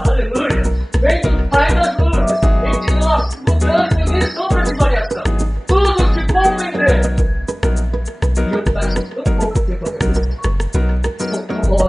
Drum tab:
SH |x-xxx-xxx-xxx-xx|x-xxx-xxx-xxx-xx|x-xxx-xxx-xxx-xx|x-xxx-xxx-xxx-xx|
SD |---r--rr--r-----|---r---r--r-r---|---r--rr--r-----|---r---r--r-r---|
BD |o--o----o-o-----|o---------o---o-|o-------o-o-----|o---------o---o-|

SH |x-xxx-xxx-xxx-xx|
SD |---r--rr--r-----|
BD |o--o------------|